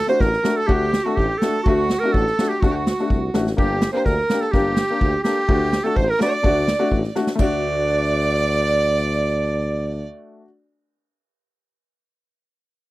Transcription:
0.00 0.10 A4 loud
0.07 0.26 A3 medium
0.07 0.26 D4 medium
0.07 0.27 F#4 medium
0.07 0.23 C5 medium
0.07 0.22 C5 loud
0.07 snare soft
0.20 0.35 A1 loud
0.20 0.58 A#4 loud
0.20 0.57 A#4 medium
0.20 kick medium
0.20 snare soft
0.33 snare soft
0.44 0.56 A3 medium
0.44 0.57 D4 medium
0.44 0.56 F#4 medium
0.44 snare medium
0.56 0.69 A4 loud
0.56 0.73 A4 medium
0.67 0.98 D2 medium
0.67 0.87 A3 medium
0.67 0.87 D4 medium
0.67 0.87 F#4 loud
0.67 1.05 G4 loud
0.67 kick medium
0.72 1.08 G4 medium
0.93 snare medium
1.04 1.24 A3 medium
1.04 1.24 D4 medium
1.04 1.17 F#4 medium
1.04 1.20 F#4 medium
1.04 1.25 A4 medium
1.16 1.31 A1 loud
1.16 1.40 G4 medium
1.16 1.45 G4 medium
1.16 kick medium
1.38 1.54 A3 medium
1.38 1.63 A4 medium
1.38 snare medium
1.43 1.55 D4 medium
1.43 1.55 F#4 medium
1.43 1.70 A4 medium
1.63 1.95 D2 medium
1.63 2.01 F#4 medium
1.63 kick medium
1.67 1.85 A3 loud
1.67 1.85 D4 medium
1.67 2.18 F#4 medium
1.67 1.86 F#4 medium
1.90 snare medium
1.99 2.21 A3 medium
1.99 2.14 A#4 loud
2.05 2.22 D4 medium
2.05 2.22 F#4 medium
2.12 2.28 A1 loud
2.12 2.50 A4 loud
2.12 kick medium
2.16 2.52 A4 medium
2.27 snare soft
2.39 2.51 A3 medium
2.39 2.51 D4 medium
2.39 2.51 F#4 medium
2.39 snare medium
2.49 2.62 G4 medium
2.49 2.65 G4 medium
2.60 2.91 D2 medium
2.60 2.81 A3 medium
2.60 2.81 D4 medium
2.60 3.34 F#4 medium
2.60 2.73 F#4 medium
2.60 2.81 F#4 loud
2.60 kick loud
2.60 snare soft
2.72 3.35 F#4 medium
2.72 2.77 G4 medium
2.87 snare medium
2.99 3.17 A3 medium
2.99 3.17 D4 medium
2.99 3.18 F#4 medium
2.99 snare soft
3.10 3.32 C2 medium
3.10 kick medium
3.34 3.56 A1 medium
3.34 3.46 A3 medium
3.34 3.47 D4 medium
3.34 3.47 F#4 loud
3.34 snare medium
3.46 snare medium
3.57 3.87 G1 medium
3.57 3.76 A#3 medium
3.57 3.76 D4 medium
3.57 3.92 G4 medium
3.57 3.77 G4 loud
3.57 3.92 G4 medium
3.57 kick loud
3.82 snare loud
3.93 4.12 A#3 medium
3.93 4.12 D4 medium
3.93 4.13 G4 medium
3.93 4.07 C5 medium
3.93 4.05 C5 medium
4.05 4.20 D2 medium
4.05 4.42 A#4 medium
4.05 4.44 A#4 medium
4.05 kick medium
4.05 snare soft
4.30 4.42 A#3 medium
4.30 4.43 D4 medium
4.30 4.43 G4 medium
4.30 snare medium
4.41 4.53 A4 medium
4.41 4.54 A4 medium
4.51 4.82 G1 medium
4.51 4.72 A#3 medium
4.51 4.72 D4 medium
4.51 5.23 G4 loud
4.51 5.25 G4 medium
4.51 4.72 G4 loud
4.51 kick medium
4.51 snare soft
4.76 snare loud
4.90 5.08 A#3 medium
4.90 5.08 D4 medium
4.90 5.08 G4 medium
5.01 5.16 D2 medium
5.01 kick medium
5.23 5.37 A#3 medium
5.23 5.37 D4 medium
5.23 5.85 G4 medium
5.23 5.87 G4 medium
5.23 5.38 A4 medium
5.23 snare medium
5.48 5.77 D2 medium
5.48 5.67 A3 medium
5.48 5.68 D4 medium
5.48 5.68 F#4 medium
5.48 kick loud
5.73 snare medium
5.84 6.02 A3 medium
5.84 6.03 D4 medium
5.84 6.03 F#4 medium
5.84 5.98 A4 medium
5.84 5.97 A4 medium
5.95 6.11 A1 loud
5.95 6.08 C5 medium
5.95 6.11 C5 loud
5.95 kick medium
6.08 6.21 A#4 medium
6.08 6.21 A#4 loud
6.19 6.32 A3 medium
6.19 6.32 D4 medium
6.19 6.32 F#4 medium
6.19 7.15 D5 medium
6.19 7.12 D5 medium
6.19 snare medium
6.43 6.73 D2 loud
6.43 6.62 A3 medium
6.43 6.62 D4 medium
6.43 6.63 F#4 loud
6.43 kick medium
6.68 snare medium
6.79 6.97 A3 medium
6.79 6.98 D4 medium
6.79 6.98 F#4 loud
6.91 7.05 A1 loud
6.91 kick medium
7.04 snare soft
7.15 7.27 A3 medium
7.15 7.28 D4 medium
7.15 7.28 F#4 loud
7.15 snare medium
7.27 snare medium
7.35 10.04 D2 medium
7.35 10.40 A3 medium
7.35 10.43 D4 medium
7.35 kick medium
7.35 crash medium
7.40 10.46 F#4 medium
7.40 10.04 D5 loud
7.40 10.05 D5 loud

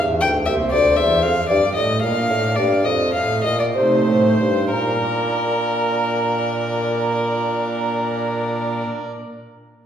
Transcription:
0.00 0.20 E2 medium
0.00 0.22 E2 medium
0.00 0.24 F5 medium
0.21 0.47 D2 medium
0.21 0.45 D2 medium
0.21 0.29 G5 medium
0.21 0.50 G5 medium
0.46 0.59 C2 medium
0.46 0.70 C2 medium
0.46 0.70 A#3 soft
0.46 0.70 C4 soft
0.46 1.20 C5 soft
0.46 0.54 E5 medium
0.46 0.72 E5 medium
0.71 0.97 D2 medium
0.71 0.95 D2 soft
0.71 0.98 D5 medium
0.71 0.79 D5 medium
0.97 1.21 E2 soft
0.97 1.23 E2 medium
0.97 1.24 E5 medium
0.97 1.23 E5 medium
1.22 1.47 F2 medium
1.22 1.36 F2 medium
1.22 1.49 F5 medium
1.49 1.73 G2 soft
1.49 1.62 G2 medium
1.49 1.75 D5 medium
1.49 1.56 D5 medium
1.75 2.00 A2 medium
1.75 2.04 A2 medium
1.75 2.02 D#5 medium
1.75 1.82 D#5 medium
2.02 2.29 A#2 medium
2.02 2.27 A#2 soft
2.02 2.27 A#3 soft
2.02 2.82 D4 soft
2.02 2.82 A#4 soft
2.02 2.58 F5 medium
2.02 2.56 F5 medium
2.29 2.57 A2 medium
2.29 2.55 A2 soft
2.56 2.85 G2 medium
2.56 2.83 G2 soft
2.56 2.86 D5 medium
2.56 2.84 D5 medium
2.85 3.11 F2 soft
2.85 3.16 F2 medium
2.85 2.91 D#5 medium
2.85 3.13 D#5 medium
3.14 3.46 A2 medium
3.14 3.41 A2 soft
3.14 3.43 F5 medium
3.14 3.21 F5 medium
3.43 3.72 A#2 soft
3.43 3.76 A#2 medium
3.43 3.49 D#5 medium
3.43 3.59 D#5 medium
3.59 3.73 D5 medium
3.59 3.66 D5 medium
3.74 4.06 C3 medium
3.74 4.03 C3 soft
3.74 4.35 A3 soft
3.74 4.69 D#4 soft
3.74 4.70 C5 medium
3.74 4.69 C5 soft
4.06 4.38 A2 soft
4.06 4.36 A2 soft
4.39 4.71 G2 medium
4.39 4.69 G2 soft
4.72 8.83 A#2 medium
4.72 8.84 A#2 soft
4.72 8.84 A#4 medium
4.72 8.83 A#5 medium
4.80 8.91 A#3 soft
4.87 8.98 D4 soft
4.94 9.05 A#4 soft
5.01 9.12 D5 soft

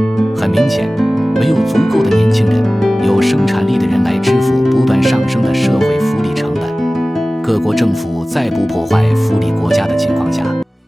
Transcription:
0.00 2.08 A2 medium
0.00 0.16 A3 soft
0.00 0.54 A4 medium
0.17 0.76 A3 soft
0.17 0.97 C4 soft
0.38 1.16 E3 soft
0.57 1.31 D5 medium
0.78 0.96 A3 soft
0.97 1.54 A3 soft
0.97 1.74 C4 soft
1.17 1.91 E3 soft
1.36 1.72 C5 medium
1.56 1.73 A3 soft
1.74 2.08 A3 soft
1.74 2.08 C4 soft
1.74 1.93 B4 medium
1.92 2.11 E3 soft
1.92 2.11 G4 medium
2.11 4.24 A2 medium
2.11 2.81 A4 medium
2.30 2.46 B3 soft
2.46 2.98 B3 soft
2.46 3.16 D4 medium
2.64 3.37 G3 soft
2.82 3.87 G4 medium
2.99 3.16 B3 soft
3.17 3.72 B3 soft
3.17 3.90 D4 medium
3.38 4.07 G3 medium
3.73 3.89 B3 medium
3.90 4.24 B3 soft
3.90 4.24 D4 medium
4.08 4.27 G3 soft
4.27 5.77 C3 medium
4.27 5.02 G4 medium
4.47 4.64 C4 medium
4.65 5.22 C4 medium
4.65 5.42 E4 medium
4.87 5.61 G3 medium
5.05 5.78 C5 medium
5.23 5.41 C4 soft
5.42 5.77 C4 soft
5.42 5.77 E4 medium
5.62 5.81 G3 soft
5.81 6.54 D3 medium
5.81 6.53 A4 medium
6.00 6.17 A3 soft
6.18 6.53 A3 soft
6.18 6.53 F4 soft
6.37 6.56 D4 soft
6.55 8.85 E3 soft
6.55 8.07 G#4 medium
6.78 6.94 B3 soft
6.95 7.53 B3 soft
6.95 7.14 E4 soft
7.15 7.72 E4 soft
7.55 7.71 B3 soft
7.72 8.30 B3 soft
7.72 7.92 E4 soft
7.93 8.50 E4 soft
8.31 8.50 B3 soft
8.51 8.86 B3 soft
8.51 8.68 E4 soft
8.69 8.89 E4 soft
8.90 10.63 A2 medium
8.90 9.68 A4 medium
9.10 9.28 C4 soft
9.29 9.87 C4 soft
9.29 10.08 E4 soft
9.49 10.25 E3 soft
9.71 10.43 D5 medium
9.88 10.07 C4 soft
10.08 10.63 C4 soft
10.08 10.63 E4 soft
10.26 10.63 E3 soft
10.45 10.63 C5 medium

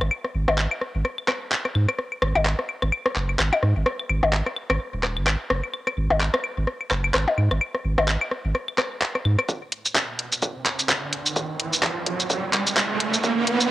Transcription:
0.01 0.09 G#1 medium
0.01 cross-stick soft
0.01 claves medium
0.11 claves medium
0.24 cross-stick soft
0.35 0.46 G#1 medium
0.48 0.67 G#1 medium
0.48 cross-stick medium
0.48 percussion blips medium
0.48 claves soft
0.58 clap medium
0.58 claves medium
0.71 claves medium
0.81 cross-stick soft
0.95 1.03 G#1 medium
1.05 cross-stick soft
1.05 claves soft
1.18 claves medium
1.28 cross-stick medium
1.28 clap medium
1.28 claves medium
1.52 clap medium
1.65 cross-stick soft
1.65 claves soft
1.75 1.86 G#2 medium
1.75 claves medium
1.89 cross-stick soft
1.89 claves medium
1.99 cross-stick soft
2.12 claves soft
2.22 2.33 G#1 medium
2.22 cross-stick medium
2.22 claves medium
2.35 2.55 G#1 medium
2.35 percussion blips medium
2.35 claves medium
2.46 clap medium
2.59 cross-stick soft
2.69 claves soft
2.82 2.91 G#1 medium
2.82 cross-stick soft
2.82 claves medium
2.92 claves medium
3.06 cross-stick medium
3.16 3.36 F#1 medium
3.16 clap medium
3.29 claves soft
3.39 3.51 G#1 medium
3.39 cross-stick soft
3.39 clap medium
3.39 claves medium
3.53 percussion blips medium
3.53 claves medium
3.63 3.74 G#2 loud
3.63 cross-stick soft
3.76 3.84 G#1 medium
3.86 cross-stick medium
3.86 claves soft
4.00 claves medium
4.09 4.21 G#1 medium
4.09 claves medium
4.23 4.42 G#1 medium
4.23 cross-stick soft
4.23 percussion blips medium
4.33 clap medium
4.46 cross-stick soft
4.46 claves soft
4.56 claves medium
4.70 4.78 G#1 medium
4.70 cross-stick medium
4.70 claves medium
4.93 5.18 D#1 medium
5.03 cross-stick soft
5.03 clap medium
5.03 claves soft
5.17 5.36 G#1 medium
5.17 claves medium
5.27 cross-stick soft
5.27 clap medium
5.27 claves medium
5.50 5.61 F#1 medium
5.50 cross-stick medium
5.63 claves soft
5.74 claves medium
5.87 cross-stick soft
5.87 claves medium
5.97 6.08 G#1 medium
6.10 6.30 G#1 medium
6.10 cross-stick soft
6.10 percussion blips medium
6.20 clap medium
6.20 claves soft
6.34 cross-stick medium
6.34 claves medium
6.44 claves medium
6.57 6.66 G#1 medium
6.67 cross-stick soft
6.81 claves soft
6.91 7.11 F#1 medium
6.91 cross-stick soft
6.91 clap medium
6.91 claves medium
7.04 claves medium
7.14 7.25 G#1 medium
7.14 cross-stick medium
7.14 clap medium
7.28 percussion blips medium
7.38 7.49 G#2 loud
7.38 claves soft
7.51 7.59 G#1 medium
7.51 cross-stick soft
7.51 claves medium
7.61 claves medium
7.75 cross-stick soft
7.85 7.96 G#1 medium
7.98 8.17 G#1 medium
7.98 cross-stick medium
7.98 percussion blips medium
7.98 claves soft
8.08 clap medium
8.08 claves medium
8.21 claves medium
8.31 cross-stick soft
8.45 8.53 G#1 loud
8.55 cross-stick soft
8.55 claves soft
8.68 claves medium
8.78 cross-stick medium
8.78 clap medium
8.78 claves medium
9.02 clap medium
9.15 cross-stick soft
9.15 claves soft
9.25 9.36 G#2 medium
9.25 claves medium
9.39 cross-stick soft
9.39 claves medium
9.49 kick loud
9.49 riser medium
9.49 shaker soft
9.72 closed hi-hat medium
9.86 shaker medium
9.96 kick loud
9.96 clap medium
9.96 shaker soft
10.19 closed hi-hat medium
10.32 closed hi-hat soft
10.32 shaker medium
10.42 kick loud
10.42 shaker soft
10.66 clap medium
10.66 closed hi-hat medium
10.79 closed hi-hat soft
10.79 shaker soft
10.89 kick loud
10.89 clap medium
10.89 shaker soft
11.13 closed hi-hat medium
11.26 shaker medium
11.36 kick loud
11.36 shaker soft
11.60 closed hi-hat medium
11.73 shaker medium
11.83 kick loud
11.83 clap medium
11.83 shaker soft
12.06 kick medium
12.06 closed hi-hat medium
12.20 closed hi-hat soft
12.20 shaker medium
12.30 kick loud
12.30 shaker soft
12.53 clap medium
12.53 closed hi-hat medium
12.67 closed hi-hat soft
12.67 shaker medium
12.77 kick loud
12.77 clap loud
12.77 shaker soft
13.00 closed hi-hat loud
13.14 shaker medium
13.24 kick loud
13.24 shaker soft
13.47 closed hi-hat medium
13.60 shaker medium

